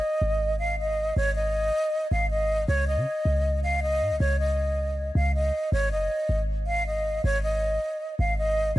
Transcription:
0, 0, Header, 1, 3, 480
1, 0, Start_track
1, 0, Tempo, 379747
1, 1474, Time_signature, 4, 2, 24, 8
1, 11105, End_track
2, 0, Start_track
2, 0, Title_t, "Flute"
2, 0, Program_c, 0, 73
2, 0, Note_on_c, 0, 75, 84
2, 704, Note_off_c, 0, 75, 0
2, 747, Note_on_c, 0, 77, 87
2, 962, Note_off_c, 0, 77, 0
2, 997, Note_on_c, 0, 75, 84
2, 1446, Note_off_c, 0, 75, 0
2, 1474, Note_on_c, 0, 73, 115
2, 1686, Note_off_c, 0, 73, 0
2, 1710, Note_on_c, 0, 75, 89
2, 2621, Note_off_c, 0, 75, 0
2, 2675, Note_on_c, 0, 77, 86
2, 2887, Note_off_c, 0, 77, 0
2, 2913, Note_on_c, 0, 75, 89
2, 3364, Note_off_c, 0, 75, 0
2, 3388, Note_on_c, 0, 73, 122
2, 3603, Note_off_c, 0, 73, 0
2, 3635, Note_on_c, 0, 75, 94
2, 4543, Note_off_c, 0, 75, 0
2, 4595, Note_on_c, 0, 77, 81
2, 4807, Note_off_c, 0, 77, 0
2, 4835, Note_on_c, 0, 75, 84
2, 5285, Note_off_c, 0, 75, 0
2, 5308, Note_on_c, 0, 73, 108
2, 5523, Note_off_c, 0, 73, 0
2, 5554, Note_on_c, 0, 75, 83
2, 6463, Note_off_c, 0, 75, 0
2, 6512, Note_on_c, 0, 77, 85
2, 6725, Note_off_c, 0, 77, 0
2, 6756, Note_on_c, 0, 75, 82
2, 7206, Note_off_c, 0, 75, 0
2, 7236, Note_on_c, 0, 73, 110
2, 7447, Note_off_c, 0, 73, 0
2, 7476, Note_on_c, 0, 75, 86
2, 8085, Note_off_c, 0, 75, 0
2, 8427, Note_on_c, 0, 77, 89
2, 8643, Note_off_c, 0, 77, 0
2, 8677, Note_on_c, 0, 75, 86
2, 9126, Note_off_c, 0, 75, 0
2, 9155, Note_on_c, 0, 73, 114
2, 9367, Note_off_c, 0, 73, 0
2, 9391, Note_on_c, 0, 75, 91
2, 10302, Note_off_c, 0, 75, 0
2, 10356, Note_on_c, 0, 77, 84
2, 10567, Note_off_c, 0, 77, 0
2, 10593, Note_on_c, 0, 75, 87
2, 11045, Note_off_c, 0, 75, 0
2, 11067, Note_on_c, 0, 73, 120
2, 11105, Note_off_c, 0, 73, 0
2, 11105, End_track
3, 0, Start_track
3, 0, Title_t, "808-style bass"
3, 0, Program_c, 1, 38
3, 273, Note_on_c, 1, 32, 104
3, 1425, Note_off_c, 1, 32, 0
3, 1473, Note_on_c, 1, 32, 110
3, 2164, Note_off_c, 1, 32, 0
3, 2673, Note_on_c, 1, 32, 105
3, 3365, Note_off_c, 1, 32, 0
3, 3393, Note_on_c, 1, 37, 105
3, 3753, Note_on_c, 1, 49, 101
3, 3772, Note_off_c, 1, 37, 0
3, 3867, Note_off_c, 1, 49, 0
3, 4113, Note_on_c, 1, 37, 108
3, 5073, Note_on_c, 1, 44, 95
3, 5092, Note_off_c, 1, 37, 0
3, 5193, Note_on_c, 1, 37, 101
3, 5212, Note_off_c, 1, 44, 0
3, 5307, Note_off_c, 1, 37, 0
3, 5313, Note_on_c, 1, 37, 109
3, 6465, Note_off_c, 1, 37, 0
3, 6513, Note_on_c, 1, 37, 101
3, 6974, Note_off_c, 1, 37, 0
3, 7233, Note_on_c, 1, 32, 105
3, 7473, Note_on_c, 1, 30, 94
3, 7492, Note_off_c, 1, 32, 0
3, 7701, Note_off_c, 1, 30, 0
3, 7953, Note_on_c, 1, 32, 107
3, 9105, Note_off_c, 1, 32, 0
3, 9153, Note_on_c, 1, 32, 112
3, 9845, Note_off_c, 1, 32, 0
3, 10353, Note_on_c, 1, 32, 102
3, 11044, Note_off_c, 1, 32, 0
3, 11105, End_track
0, 0, End_of_file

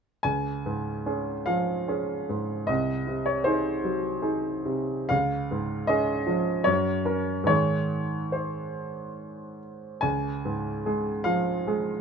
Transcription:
0, 0, Header, 1, 2, 480
1, 0, Start_track
1, 0, Key_signature, -5, "major"
1, 0, Tempo, 818554
1, 143, Time_signature, 3, 2, 24, 8
1, 1579, Tempo, 769231
1, 2539, Tempo, 882353
1, 3019, Tempo, 775194
1, 3979, Tempo, 841515
1, 5899, Tempo, 816327
1, 7058, End_track
2, 0, Start_track
2, 0, Title_t, "Grand piano"
2, 0, Program_c, 0, 0
2, 135, Note_on_c, 0, 80, 67
2, 143, Note_on_c, 0, 37, 42
2, 258, Control_c, 0, 64, 127
2, 386, Note_on_c, 0, 44, 35
2, 623, Note_on_c, 0, 61, 33
2, 625, Note_on_c, 0, 68, 35
2, 769, Note_off_c, 0, 44, 0
2, 842, Note_off_c, 0, 61, 0
2, 843, Note_off_c, 0, 68, 0
2, 855, Note_on_c, 0, 77, 65
2, 862, Note_off_c, 0, 80, 0
2, 863, Note_on_c, 0, 53, 37
2, 1104, Note_on_c, 0, 61, 35
2, 1109, Note_on_c, 0, 68, 37
2, 1253, Note_off_c, 0, 53, 0
2, 1323, Note_off_c, 0, 61, 0
2, 1325, Note_off_c, 0, 68, 0
2, 1344, Note_on_c, 0, 44, 37
2, 1556, Note_off_c, 0, 37, 0
2, 1565, Note_on_c, 0, 75, 64
2, 1574, Note_off_c, 0, 77, 0
2, 1575, Note_on_c, 0, 36, 49
2, 1577, Note_off_c, 0, 44, 0
2, 1590, Control_c, 0, 64, 0
2, 1694, Control_c, 0, 64, 127
2, 1815, Note_on_c, 0, 48, 35
2, 1929, Note_off_c, 0, 75, 0
2, 1931, Note_on_c, 0, 73, 53
2, 2046, Note_on_c, 0, 72, 62
2, 2053, Note_off_c, 0, 73, 0
2, 2055, Note_on_c, 0, 63, 38
2, 2058, Note_on_c, 0, 68, 40
2, 2198, Note_off_c, 0, 48, 0
2, 2271, Note_off_c, 0, 63, 0
2, 2272, Note_off_c, 0, 68, 0
2, 2293, Note_on_c, 0, 54, 40
2, 2532, Note_on_c, 0, 63, 35
2, 2535, Note_on_c, 0, 68, 37
2, 2676, Note_off_c, 0, 54, 0
2, 2751, Note_off_c, 0, 63, 0
2, 2752, Note_off_c, 0, 68, 0
2, 2770, Note_on_c, 0, 48, 39
2, 2996, Note_off_c, 0, 36, 0
2, 3005, Note_on_c, 0, 77, 74
2, 3015, Note_off_c, 0, 72, 0
2, 3015, Note_on_c, 0, 37, 51
2, 3016, Note_off_c, 0, 48, 0
2, 3031, Control_c, 0, 64, 0
2, 3126, Control_c, 0, 64, 127
2, 3265, Note_on_c, 0, 44, 41
2, 3490, Note_on_c, 0, 75, 75
2, 3498, Note_off_c, 0, 77, 0
2, 3500, Note_on_c, 0, 61, 41
2, 3505, Note_on_c, 0, 68, 43
2, 3644, Note_off_c, 0, 44, 0
2, 3714, Note_off_c, 0, 61, 0
2, 3716, Note_off_c, 0, 68, 0
2, 3733, Note_on_c, 0, 53, 47
2, 3952, Note_off_c, 0, 37, 0
2, 3965, Note_on_c, 0, 73, 71
2, 3972, Note_off_c, 0, 75, 0
2, 3975, Note_on_c, 0, 42, 52
2, 3976, Note_off_c, 0, 53, 0
2, 3988, Control_c, 0, 64, 0
2, 4083, Control_c, 0, 64, 127
2, 4201, Note_on_c, 0, 61, 40
2, 4204, Note_on_c, 0, 70, 42
2, 4420, Note_on_c, 0, 44, 47
2, 4427, Note_off_c, 0, 61, 0
2, 4428, Note_on_c, 0, 51, 38
2, 4429, Note_off_c, 0, 70, 0
2, 4429, Note_off_c, 0, 73, 0
2, 4436, Note_on_c, 0, 56, 38
2, 4438, Note_on_c, 0, 73, 69
2, 4439, Note_off_c, 0, 42, 0
2, 4442, Note_on_c, 0, 68, 36
2, 4464, Control_c, 0, 64, 0
2, 4581, Control_c, 0, 64, 127
2, 4925, Note_on_c, 0, 72, 47
2, 4930, Note_off_c, 0, 73, 0
2, 5650, Note_off_c, 0, 72, 0
2, 5860, Note_off_c, 0, 44, 0
2, 5865, Note_off_c, 0, 51, 0
2, 5868, Note_off_c, 0, 56, 0
2, 5871, Note_off_c, 0, 68, 0
2, 5887, Note_on_c, 0, 80, 68
2, 5896, Note_on_c, 0, 37, 50
2, 5913, Control_c, 0, 64, 0
2, 6029, Control_c, 0, 64, 127
2, 6147, Note_on_c, 0, 44, 38
2, 6386, Note_on_c, 0, 56, 38
2, 6389, Note_on_c, 0, 68, 39
2, 6531, Note_off_c, 0, 44, 0
2, 6600, Note_off_c, 0, 56, 0
2, 6602, Note_off_c, 0, 68, 0
2, 6611, Note_on_c, 0, 77, 73
2, 6618, Note_off_c, 0, 80, 0
2, 6620, Note_on_c, 0, 53, 41
2, 6865, Note_on_c, 0, 56, 36
2, 6869, Note_on_c, 0, 68, 40
2, 7003, Note_off_c, 0, 53, 0
2, 7058, Note_off_c, 0, 37, 0
2, 7058, Note_off_c, 0, 56, 0
2, 7058, Note_off_c, 0, 68, 0
2, 7058, Note_off_c, 0, 77, 0
2, 7058, End_track
0, 0, End_of_file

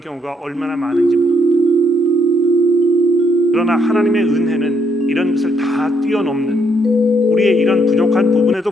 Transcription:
0, 0, Header, 1, 2, 480
1, 0, Start_track
1, 0, Key_signature, -5, "major"
1, 0, Tempo, 753769
1, 346, Time_signature, 4, 2, 24, 8
1, 1783, Tempo, 736196
1, 5523, End_track
2, 0, Start_track
2, 0, Title_t, "Vibraphone"
2, 0, Program_c, 0, 11
2, 347, Note_on_c, 0, 61, 48
2, 447, Control_c, 0, 64, 127
2, 586, Note_on_c, 0, 65, 55
2, 824, Note_on_c, 0, 63, 40
2, 970, Note_off_c, 0, 65, 0
2, 1060, Note_on_c, 0, 65, 37
2, 1210, Note_off_c, 0, 63, 0
2, 1282, Note_off_c, 0, 61, 0
2, 1310, Note_on_c, 0, 63, 43
2, 1447, Note_off_c, 0, 65, 0
2, 1553, Note_on_c, 0, 65, 43
2, 1690, Note_off_c, 0, 63, 0
2, 1796, Note_on_c, 0, 63, 41
2, 1932, Note_off_c, 0, 65, 0
2, 2040, Note_on_c, 0, 65, 43
2, 2175, Note_off_c, 0, 63, 0
2, 2271, Note_on_c, 0, 58, 56
2, 2273, Note_off_c, 0, 65, 0
2, 2276, Control_c, 0, 64, 0
2, 2384, Control_c, 0, 64, 127
2, 2514, Note_on_c, 0, 68, 58
2, 2748, Note_on_c, 0, 61, 38
2, 2895, Note_off_c, 0, 68, 0
2, 2989, Note_on_c, 0, 68, 43
2, 3132, Note_off_c, 0, 61, 0
2, 3205, Note_off_c, 0, 58, 0
2, 3221, Note_on_c, 0, 61, 51
2, 3374, Note_off_c, 0, 68, 0
2, 3463, Note_on_c, 0, 68, 39
2, 3612, Note_off_c, 0, 61, 0
2, 3703, Note_on_c, 0, 61, 40
2, 3856, Note_off_c, 0, 68, 0
2, 3952, Note_on_c, 0, 68, 44
2, 4096, Note_off_c, 0, 61, 0
2, 4184, Note_on_c, 0, 57, 51
2, 4195, Note_off_c, 0, 68, 0
2, 4208, Control_c, 0, 64, 0
2, 4308, Control_c, 0, 64, 127
2, 4421, Note_on_c, 0, 71, 56
2, 4665, Note_on_c, 0, 69, 38
2, 4809, Note_off_c, 0, 71, 0
2, 4895, Note_on_c, 0, 61, 44
2, 5049, Note_off_c, 0, 69, 0
2, 5117, Note_off_c, 0, 57, 0
2, 5133, Note_on_c, 0, 57, 49
2, 5283, Note_off_c, 0, 61, 0
2, 5377, Note_on_c, 0, 71, 42
2, 5523, Note_off_c, 0, 57, 0
2, 5523, Note_off_c, 0, 71, 0
2, 5523, End_track
0, 0, End_of_file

